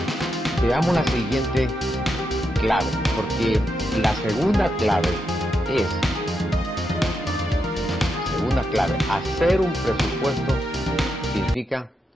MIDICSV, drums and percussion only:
0, 0, Header, 1, 2, 480
1, 0, Start_track
1, 0, Key_signature, -3, "minor"
1, 0, Tempo, 495868
1, 558, Time_signature, 4, 2, 24, 8
1, 11173, End_track
2, 0, Start_track
2, 0, Title_t, "Drums"
2, 78, Note_on_c, 9, 38, 76
2, 78, Note_on_c, 9, 46, 62
2, 175, Note_off_c, 9, 38, 0
2, 175, Note_off_c, 9, 46, 0
2, 199, Note_on_c, 9, 38, 74
2, 199, Note_on_c, 9, 42, 26
2, 199, Note_on_c, 9, 63, 64
2, 295, Note_off_c, 9, 38, 0
2, 295, Note_off_c, 9, 42, 0
2, 295, Note_off_c, 9, 63, 0
2, 317, Note_on_c, 9, 46, 112
2, 414, Note_off_c, 9, 46, 0
2, 439, Note_on_c, 9, 38, 85
2, 439, Note_on_c, 9, 42, 53
2, 439, Note_on_c, 9, 63, 62
2, 535, Note_off_c, 9, 38, 0
2, 535, Note_off_c, 9, 42, 0
2, 535, Note_off_c, 9, 63, 0
2, 557, Note_on_c, 9, 36, 121
2, 557, Note_on_c, 9, 42, 53
2, 653, Note_off_c, 9, 42, 0
2, 654, Note_off_c, 9, 36, 0
2, 678, Note_on_c, 9, 42, 27
2, 775, Note_off_c, 9, 42, 0
2, 797, Note_on_c, 9, 46, 112
2, 893, Note_off_c, 9, 46, 0
2, 917, Note_on_c, 9, 42, 56
2, 917, Note_on_c, 9, 63, 80
2, 1013, Note_off_c, 9, 42, 0
2, 1013, Note_off_c, 9, 63, 0
2, 1037, Note_on_c, 9, 36, 121
2, 1037, Note_on_c, 9, 38, 117
2, 1037, Note_on_c, 9, 42, 56
2, 1134, Note_off_c, 9, 36, 0
2, 1134, Note_off_c, 9, 38, 0
2, 1134, Note_off_c, 9, 42, 0
2, 1158, Note_on_c, 9, 42, 27
2, 1255, Note_off_c, 9, 42, 0
2, 1278, Note_on_c, 9, 46, 110
2, 1375, Note_off_c, 9, 46, 0
2, 1398, Note_on_c, 9, 42, 57
2, 1495, Note_off_c, 9, 42, 0
2, 1517, Note_on_c, 9, 36, 119
2, 1517, Note_on_c, 9, 42, 56
2, 1614, Note_off_c, 9, 36, 0
2, 1614, Note_off_c, 9, 42, 0
2, 1636, Note_on_c, 9, 42, 27
2, 1733, Note_off_c, 9, 42, 0
2, 1755, Note_on_c, 9, 46, 113
2, 1852, Note_off_c, 9, 46, 0
2, 1877, Note_on_c, 9, 42, 54
2, 1973, Note_off_c, 9, 42, 0
2, 1996, Note_on_c, 9, 38, 118
2, 1996, Note_on_c, 9, 42, 54
2, 1997, Note_on_c, 9, 36, 115
2, 2093, Note_off_c, 9, 36, 0
2, 2093, Note_off_c, 9, 38, 0
2, 2093, Note_off_c, 9, 42, 0
2, 2117, Note_on_c, 9, 42, 27
2, 2214, Note_off_c, 9, 42, 0
2, 2236, Note_on_c, 9, 46, 111
2, 2333, Note_off_c, 9, 46, 0
2, 2355, Note_on_c, 9, 42, 55
2, 2355, Note_on_c, 9, 63, 62
2, 2452, Note_off_c, 9, 42, 0
2, 2452, Note_off_c, 9, 63, 0
2, 2475, Note_on_c, 9, 42, 54
2, 2477, Note_on_c, 9, 36, 126
2, 2572, Note_off_c, 9, 42, 0
2, 2574, Note_off_c, 9, 36, 0
2, 2596, Note_on_c, 9, 42, 27
2, 2693, Note_off_c, 9, 42, 0
2, 2715, Note_on_c, 9, 46, 108
2, 2812, Note_off_c, 9, 46, 0
2, 2834, Note_on_c, 9, 42, 58
2, 2834, Note_on_c, 9, 63, 78
2, 2931, Note_off_c, 9, 42, 0
2, 2931, Note_off_c, 9, 63, 0
2, 2955, Note_on_c, 9, 38, 121
2, 2955, Note_on_c, 9, 42, 56
2, 2957, Note_on_c, 9, 36, 126
2, 3052, Note_off_c, 9, 38, 0
2, 3052, Note_off_c, 9, 42, 0
2, 3054, Note_off_c, 9, 36, 0
2, 3075, Note_on_c, 9, 42, 26
2, 3172, Note_off_c, 9, 42, 0
2, 3195, Note_on_c, 9, 46, 107
2, 3291, Note_off_c, 9, 46, 0
2, 3315, Note_on_c, 9, 42, 59
2, 3411, Note_off_c, 9, 42, 0
2, 3434, Note_on_c, 9, 42, 55
2, 3437, Note_on_c, 9, 36, 126
2, 3531, Note_off_c, 9, 42, 0
2, 3534, Note_off_c, 9, 36, 0
2, 3554, Note_on_c, 9, 42, 26
2, 3554, Note_on_c, 9, 63, 61
2, 3651, Note_off_c, 9, 42, 0
2, 3651, Note_off_c, 9, 63, 0
2, 3674, Note_on_c, 9, 46, 109
2, 3771, Note_off_c, 9, 46, 0
2, 3795, Note_on_c, 9, 38, 37
2, 3795, Note_on_c, 9, 42, 55
2, 3892, Note_off_c, 9, 38, 0
2, 3892, Note_off_c, 9, 42, 0
2, 3914, Note_on_c, 9, 38, 122
2, 3914, Note_on_c, 9, 46, 61
2, 3917, Note_on_c, 9, 36, 125
2, 4011, Note_off_c, 9, 38, 0
2, 4011, Note_off_c, 9, 46, 0
2, 4014, Note_off_c, 9, 36, 0
2, 4036, Note_on_c, 9, 42, 27
2, 4132, Note_off_c, 9, 42, 0
2, 4155, Note_on_c, 9, 46, 107
2, 4252, Note_off_c, 9, 46, 0
2, 4276, Note_on_c, 9, 42, 55
2, 4276, Note_on_c, 9, 63, 59
2, 4372, Note_off_c, 9, 42, 0
2, 4372, Note_off_c, 9, 63, 0
2, 4396, Note_on_c, 9, 42, 54
2, 4397, Note_on_c, 9, 36, 127
2, 4492, Note_off_c, 9, 42, 0
2, 4493, Note_off_c, 9, 36, 0
2, 4516, Note_on_c, 9, 42, 27
2, 4613, Note_off_c, 9, 42, 0
2, 4636, Note_on_c, 9, 46, 101
2, 4733, Note_off_c, 9, 46, 0
2, 4758, Note_on_c, 9, 42, 55
2, 4758, Note_on_c, 9, 63, 77
2, 4854, Note_off_c, 9, 42, 0
2, 4854, Note_off_c, 9, 63, 0
2, 4877, Note_on_c, 9, 36, 127
2, 4877, Note_on_c, 9, 38, 119
2, 4877, Note_on_c, 9, 42, 55
2, 4974, Note_off_c, 9, 36, 0
2, 4974, Note_off_c, 9, 38, 0
2, 4974, Note_off_c, 9, 42, 0
2, 4997, Note_on_c, 9, 42, 27
2, 5094, Note_off_c, 9, 42, 0
2, 5116, Note_on_c, 9, 46, 103
2, 5213, Note_off_c, 9, 46, 0
2, 5236, Note_on_c, 9, 42, 54
2, 5333, Note_off_c, 9, 42, 0
2, 5355, Note_on_c, 9, 42, 56
2, 5357, Note_on_c, 9, 36, 127
2, 5452, Note_off_c, 9, 42, 0
2, 5454, Note_off_c, 9, 36, 0
2, 5477, Note_on_c, 9, 42, 27
2, 5574, Note_off_c, 9, 42, 0
2, 5596, Note_on_c, 9, 46, 101
2, 5693, Note_off_c, 9, 46, 0
2, 5717, Note_on_c, 9, 42, 54
2, 5813, Note_off_c, 9, 42, 0
2, 5835, Note_on_c, 9, 38, 123
2, 5835, Note_on_c, 9, 42, 51
2, 5837, Note_on_c, 9, 36, 121
2, 5932, Note_off_c, 9, 38, 0
2, 5932, Note_off_c, 9, 42, 0
2, 5934, Note_off_c, 9, 36, 0
2, 5956, Note_on_c, 9, 42, 28
2, 6053, Note_off_c, 9, 42, 0
2, 6075, Note_on_c, 9, 46, 102
2, 6171, Note_off_c, 9, 46, 0
2, 6195, Note_on_c, 9, 42, 53
2, 6195, Note_on_c, 9, 63, 58
2, 6291, Note_off_c, 9, 42, 0
2, 6291, Note_off_c, 9, 63, 0
2, 6314, Note_on_c, 9, 42, 51
2, 6317, Note_on_c, 9, 36, 127
2, 6411, Note_off_c, 9, 42, 0
2, 6414, Note_off_c, 9, 36, 0
2, 6435, Note_on_c, 9, 42, 26
2, 6532, Note_off_c, 9, 42, 0
2, 6554, Note_on_c, 9, 46, 104
2, 6651, Note_off_c, 9, 46, 0
2, 6675, Note_on_c, 9, 42, 52
2, 6675, Note_on_c, 9, 63, 76
2, 6772, Note_off_c, 9, 42, 0
2, 6772, Note_off_c, 9, 63, 0
2, 6794, Note_on_c, 9, 38, 123
2, 6794, Note_on_c, 9, 42, 49
2, 6797, Note_on_c, 9, 36, 124
2, 6891, Note_off_c, 9, 38, 0
2, 6891, Note_off_c, 9, 42, 0
2, 6894, Note_off_c, 9, 36, 0
2, 6917, Note_on_c, 9, 42, 26
2, 7014, Note_off_c, 9, 42, 0
2, 7036, Note_on_c, 9, 46, 102
2, 7133, Note_off_c, 9, 46, 0
2, 7155, Note_on_c, 9, 42, 54
2, 7251, Note_off_c, 9, 42, 0
2, 7276, Note_on_c, 9, 42, 53
2, 7277, Note_on_c, 9, 36, 127
2, 7373, Note_off_c, 9, 36, 0
2, 7373, Note_off_c, 9, 42, 0
2, 7396, Note_on_c, 9, 42, 26
2, 7396, Note_on_c, 9, 63, 61
2, 7493, Note_off_c, 9, 42, 0
2, 7493, Note_off_c, 9, 63, 0
2, 7516, Note_on_c, 9, 46, 98
2, 7613, Note_off_c, 9, 46, 0
2, 7637, Note_on_c, 9, 38, 39
2, 7637, Note_on_c, 9, 42, 52
2, 7733, Note_off_c, 9, 38, 0
2, 7733, Note_off_c, 9, 42, 0
2, 7755, Note_on_c, 9, 38, 120
2, 7755, Note_on_c, 9, 46, 57
2, 7757, Note_on_c, 9, 36, 127
2, 7852, Note_off_c, 9, 38, 0
2, 7852, Note_off_c, 9, 46, 0
2, 7853, Note_off_c, 9, 36, 0
2, 7876, Note_on_c, 9, 42, 25
2, 7972, Note_off_c, 9, 42, 0
2, 7996, Note_on_c, 9, 46, 102
2, 8093, Note_off_c, 9, 46, 0
2, 8116, Note_on_c, 9, 42, 54
2, 8116, Note_on_c, 9, 63, 57
2, 8212, Note_off_c, 9, 42, 0
2, 8212, Note_off_c, 9, 63, 0
2, 8236, Note_on_c, 9, 36, 116
2, 8236, Note_on_c, 9, 42, 52
2, 8333, Note_off_c, 9, 36, 0
2, 8333, Note_off_c, 9, 42, 0
2, 8355, Note_on_c, 9, 42, 24
2, 8452, Note_off_c, 9, 42, 0
2, 8475, Note_on_c, 9, 46, 101
2, 8571, Note_off_c, 9, 46, 0
2, 8594, Note_on_c, 9, 42, 51
2, 8594, Note_on_c, 9, 63, 81
2, 8691, Note_off_c, 9, 42, 0
2, 8691, Note_off_c, 9, 63, 0
2, 8714, Note_on_c, 9, 38, 118
2, 8714, Note_on_c, 9, 42, 51
2, 8717, Note_on_c, 9, 36, 117
2, 8811, Note_off_c, 9, 38, 0
2, 8811, Note_off_c, 9, 42, 0
2, 8814, Note_off_c, 9, 36, 0
2, 8835, Note_on_c, 9, 42, 25
2, 8932, Note_off_c, 9, 42, 0
2, 8954, Note_on_c, 9, 46, 105
2, 9051, Note_off_c, 9, 46, 0
2, 9074, Note_on_c, 9, 42, 50
2, 9171, Note_off_c, 9, 42, 0
2, 9195, Note_on_c, 9, 42, 53
2, 9197, Note_on_c, 9, 36, 125
2, 9291, Note_off_c, 9, 42, 0
2, 9293, Note_off_c, 9, 36, 0
2, 9315, Note_on_c, 9, 42, 24
2, 9412, Note_off_c, 9, 42, 0
2, 9435, Note_on_c, 9, 46, 103
2, 9532, Note_off_c, 9, 46, 0
2, 9555, Note_on_c, 9, 42, 51
2, 9652, Note_off_c, 9, 42, 0
2, 9675, Note_on_c, 9, 38, 121
2, 9675, Note_on_c, 9, 42, 51
2, 9677, Note_on_c, 9, 36, 120
2, 9772, Note_off_c, 9, 38, 0
2, 9772, Note_off_c, 9, 42, 0
2, 9774, Note_off_c, 9, 36, 0
2, 9797, Note_on_c, 9, 42, 25
2, 9893, Note_off_c, 9, 42, 0
2, 9915, Note_on_c, 9, 46, 106
2, 10012, Note_off_c, 9, 46, 0
2, 10036, Note_on_c, 9, 42, 52
2, 10036, Note_on_c, 9, 63, 61
2, 10133, Note_off_c, 9, 42, 0
2, 10133, Note_off_c, 9, 63, 0
2, 10157, Note_on_c, 9, 36, 121
2, 10158, Note_on_c, 9, 42, 50
2, 10254, Note_off_c, 9, 36, 0
2, 10254, Note_off_c, 9, 42, 0
2, 10277, Note_on_c, 9, 42, 26
2, 10374, Note_off_c, 9, 42, 0
2, 10397, Note_on_c, 9, 46, 109
2, 10493, Note_off_c, 9, 46, 0
2, 10516, Note_on_c, 9, 42, 52
2, 10516, Note_on_c, 9, 63, 84
2, 10613, Note_off_c, 9, 42, 0
2, 10613, Note_off_c, 9, 63, 0
2, 10636, Note_on_c, 9, 38, 115
2, 10636, Note_on_c, 9, 42, 50
2, 10637, Note_on_c, 9, 36, 117
2, 10733, Note_off_c, 9, 38, 0
2, 10733, Note_off_c, 9, 42, 0
2, 10734, Note_off_c, 9, 36, 0
2, 10757, Note_on_c, 9, 42, 24
2, 10854, Note_off_c, 9, 42, 0
2, 10876, Note_on_c, 9, 46, 106
2, 10973, Note_off_c, 9, 46, 0
2, 10997, Note_on_c, 9, 42, 49
2, 11094, Note_off_c, 9, 42, 0
2, 11117, Note_on_c, 9, 36, 118
2, 11118, Note_on_c, 9, 42, 51
2, 11173, Note_off_c, 9, 36, 0
2, 11173, Note_off_c, 9, 42, 0
2, 11173, End_track
0, 0, End_of_file